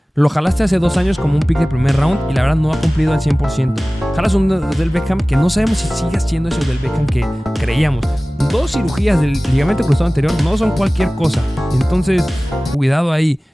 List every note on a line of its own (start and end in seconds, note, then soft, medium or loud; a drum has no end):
0.47 0.81 D2 medium
0.47 0.59 D3 medium
0.47 0.59 D4 medium
0.47 0.59 F4 medium
0.47 0.59 A4 medium
0.47 0.59 C5 medium
0.47 0.59 F5 medium
0.47 kick loud
0.84 1.15 D2 medium
0.84 0.99 D3 medium
0.84 0.99 D4 medium
0.84 0.99 F4 medium
0.84 0.99 A4 medium
0.84 0.99 C5 medium
0.84 0.99 F5 medium
0.94 kick loud
0.94 snare loud
1.18 1.52 C2 medium
1.18 1.29 C3 medium
1.18 1.29 C4 medium
1.18 1.29 F4 medium
1.18 1.29 G4 medium
1.18 1.29 A#4 medium
1.18 1.29 F5 medium
1.42 kick loud
1.55 1.75 G1 medium
1.55 1.64 C3 medium
1.55 1.64 C4 medium
1.55 1.64 F4 medium
1.55 1.64 G4 medium
1.55 1.64 A#4 medium
1.55 1.64 F5 loud
1.79 2.10 G1 medium
1.89 2.10 C3 medium
1.89 2.10 C4 medium
1.89 2.10 F4 medium
1.89 2.10 G4 medium
1.89 2.10 A#4 medium
1.89 2.10 F5 medium
1.89 kick loud
1.89 snare loud
2.12 2.33 A#1 medium
2.12 2.30 C4 medium
2.12 2.30 F4 medium
2.12 2.30 G4 medium
2.12 2.30 A#4 medium
2.12 2.30 E5 medium
2.36 2.70 A#1 medium
2.36 2.48 A#2 medium
2.36 2.48 D4 medium
2.36 2.48 F4 medium
2.36 2.48 A4 medium
2.36 2.48 A#4 medium
2.36 2.48 F5 medium
2.36 kick loud
2.73 3.04 A#1 medium
2.73 2.88 A#2 medium
2.73 2.88 D4 medium
2.73 2.88 F4 medium
2.73 2.88 A4 medium
2.73 2.88 A#4 medium
2.73 2.88 F5 medium
2.73 snare soft
2.83 kick loud
2.83 snare loud
3.07 3.41 A1 medium
3.07 3.18 D4 medium
3.07 3.18 F4 medium
3.07 3.18 A4 medium
3.07 3.18 A#4 medium
3.07 3.18 F5 medium
3.30 kick loud
3.44 3.53 A2 medium
3.44 3.64 A2 medium
3.44 3.53 C#4 medium
3.44 3.53 E4 medium
3.44 3.53 G4 medium
3.44 3.53 A4 medium
3.44 3.53 E5 medium
3.68 3.99 A2 medium
3.78 3.99 A2 medium
3.78 3.99 C#4 medium
3.78 3.99 E4 medium
3.78 3.99 G4 medium
3.78 3.99 A4 medium
3.78 3.99 E5 medium
3.78 kick loud
3.78 snare loud
4.01 4.22 G1 medium
4.01 4.19 C#4 medium
4.01 4.19 E4 medium
4.01 4.19 G4 medium
4.01 4.19 A4 medium
4.01 4.19 C#5 medium
4.25 4.59 D2 medium
4.25 4.36 D3 medium
4.25 4.36 D4 medium
4.25 4.36 F4 medium
4.25 4.36 A4 medium
4.25 4.36 C5 medium
4.25 4.36 F5 medium
4.25 kick loud
4.62 4.93 D2 medium
4.62 4.77 D3 medium
4.62 4.77 D4 medium
4.62 4.77 F4 medium
4.62 4.77 A4 medium
4.62 4.77 C5 medium
4.62 4.77 F5 medium
4.72 kick loud
4.72 snare loud
4.96 5.30 C2 medium
4.96 5.07 C3 medium
4.96 5.07 C4 medium
4.96 5.07 F4 medium
4.96 5.07 G4 medium
4.96 5.07 A#4 medium
4.96 5.07 F5 medium
5.19 kick loud
5.33 5.53 G1 medium
5.33 5.42 C3 medium
5.33 5.42 C4 medium
5.33 5.42 F4 medium
5.33 5.42 G4 medium
5.33 5.42 A#4 medium
5.33 5.42 F5 medium
5.57 5.88 G1 medium
5.67 5.88 C3 medium
5.67 5.88 C4 medium
5.67 5.88 F4 medium
5.67 5.88 G4 medium
5.67 5.88 A#4 medium
5.67 5.88 F5 medium
5.67 kick loud
5.67 snare loud
5.90 6.11 A#1 medium
5.90 6.08 C4 medium
5.90 6.08 F4 medium
5.90 6.08 G4 medium
5.90 6.08 A#4 medium
5.90 6.08 E5 medium
6.14 6.25 A#2 medium
6.14 6.25 D4 medium
6.14 6.25 F4 medium
6.14 6.25 A4 medium
6.14 6.25 A#4 medium
6.14 6.25 F5 medium
6.14 kick loud
6.51 6.82 A#1 medium
6.51 6.66 A#2 medium
6.51 6.66 D4 medium
6.51 6.66 F4 medium
6.51 6.66 A4 medium
6.51 6.66 A#4 medium
6.51 6.66 F5 medium
6.51 snare soft
6.61 kick loud
6.61 snare loud
6.85 7.19 A1 medium
6.85 6.96 D4 medium
6.85 6.96 F4 medium
6.85 6.96 A4 medium
6.85 6.96 A#4 medium
6.85 6.96 F5 medium
7.08 kick loud
7.22 7.31 A2 medium
7.22 7.42 A2 medium
7.22 7.31 C#4 medium
7.22 7.31 E4 medium
7.22 7.31 G4 medium
7.22 7.31 A4 medium
7.22 7.31 E5 loud
7.46 7.77 A2 medium
7.46 7.61 A2 medium
7.46 7.61 C#4 medium
7.46 7.61 E4 medium
7.46 7.61 G4 medium
7.46 7.61 A4 medium
7.46 7.61 E5 medium
7.56 kick loud
7.56 snare loud
7.69 7.78 A2 medium
7.69 7.78 C#4 medium
7.69 7.78 E4 medium
7.69 7.78 G4 medium
7.69 7.78 A4 medium
7.69 7.78 C#5 medium
7.79 8.00 G1 medium
8.03 8.37 D2 medium
8.03 8.14 D3 medium
8.03 8.14 D4 medium
8.03 8.14 F4 medium
8.03 8.14 A4 medium
8.03 8.14 C5 medium
8.03 8.14 F5 medium
8.03 kick loud
8.03 tambourine medium
8.17 tambourine soft
8.40 8.71 D2 medium
8.40 8.55 D3 medium
8.40 8.55 D4 medium
8.40 8.55 F4 medium
8.40 8.55 A4 medium
8.40 8.55 C5 medium
8.40 8.55 F5 medium
8.40 tambourine medium
8.50 kick loud
8.50 snare loud
8.50 tambourine medium
8.64 tambourine soft
8.74 9.08 C2 medium
8.74 8.85 C3 medium
8.74 8.85 C4 medium
8.74 8.85 F4 medium
8.74 8.85 G4 medium
8.74 8.85 A#4 medium
8.74 8.85 F5 medium
8.88 tambourine medium
8.88 high conga medium
8.97 kick loud
8.97 tambourine medium
9.11 9.30 G1 medium
9.11 9.20 C3 medium
9.11 9.20 C4 medium
9.11 9.20 F4 medium
9.11 9.20 G4 medium
9.11 9.20 A#4 medium
9.11 9.20 F5 loud
9.11 tambourine soft
9.34 9.66 G1 medium
9.34 tambourine medium
9.45 9.66 C3 medium
9.45 9.66 C4 medium
9.45 9.66 F4 medium
9.45 9.66 G4 medium
9.45 9.66 A#4 medium
9.45 9.66 F5 medium
9.45 kick loud
9.45 snare loud
9.58 tambourine soft
9.58 high conga medium
9.68 9.89 A#1 medium
9.68 9.85 C4 medium
9.68 9.86 F4 medium
9.68 9.85 G4 medium
9.68 9.85 A#4 medium
9.68 9.85 E5 medium
9.82 tambourine medium
9.92 10.03 A#2 medium
9.92 10.03 D4 medium
9.92 10.03 F4 medium
9.92 10.03 A4 medium
9.92 10.03 A#4 medium
9.92 10.03 F5 medium
9.92 kick loud
9.92 tambourine medium
10.06 tambourine soft
10.28 10.60 A#1 medium
10.28 10.44 A#2 medium
10.28 10.44 D4 medium
10.28 10.44 F4 medium
10.28 10.44 A4 medium
10.28 10.44 A#4 medium
10.28 10.44 F5 medium
10.28 snare soft
10.28 tambourine medium
10.39 kick loud
10.39 snare loud
10.39 tambourine medium
10.52 tambourine soft
10.63 10.97 A1 medium
10.63 10.74 D4 medium
10.63 10.74 F4 medium
10.63 10.74 A4 medium
10.63 10.74 A#4 medium
10.63 10.74 F5 medium
10.76 tambourine medium
10.76 high conga medium
10.86 kick loud
10.86 tambourine medium
11.00 11.09 A2 medium
11.00 11.19 A2 medium
11.00 11.09 C#4 medium
11.00 11.09 E4 medium
11.00 11.09 G4 medium
11.00 11.09 A4 medium
11.00 11.09 E5 loud
11.00 tambourine soft
11.24 11.55 A2 medium
11.24 tambourine medium
11.34 11.55 A2 medium
11.34 11.55 C#4 medium
11.34 11.55 E4 medium
11.34 11.55 G4 medium
11.34 11.55 A4 medium
11.34 11.55 E5 medium
11.34 kick loud
11.34 snare loud
11.48 tambourine soft
11.57 11.78 G1 medium
11.57 11.74 C#4 medium
11.57 11.74 E4 medium
11.57 11.74 G4 medium
11.57 11.74 A4 medium
11.57 11.74 C#5 medium
11.57 high conga medium
11.70 tambourine medium
11.81 12.15 D2 medium
11.81 11.92 D3 medium
11.81 11.92 D4 medium
11.81 11.92 F4 medium
11.81 11.92 A4 medium
11.81 11.92 C5 medium
11.81 11.92 F5 medium
11.81 kick loud
11.81 tambourine medium
11.81 riser medium
11.94 tambourine soft
12.18 12.49 D2 medium
12.18 12.33 D3 medium
12.18 12.33 D4 medium
12.18 12.33 F4 medium
12.18 12.33 A4 medium
12.18 12.33 C5 medium
12.18 12.33 F5 medium
12.18 tambourine medium
12.28 kick loud
12.28 snare loud
12.42 tambourine soft
12.52 12.75 C2 medium
12.52 12.63 C3 medium
12.52 12.63 C4 medium
12.52 12.63 F4 medium
12.52 12.63 G4 medium
12.52 12.63 A#4 medium
12.52 12.63 F5 medium
12.65 tambourine medium
12.65 high conga medium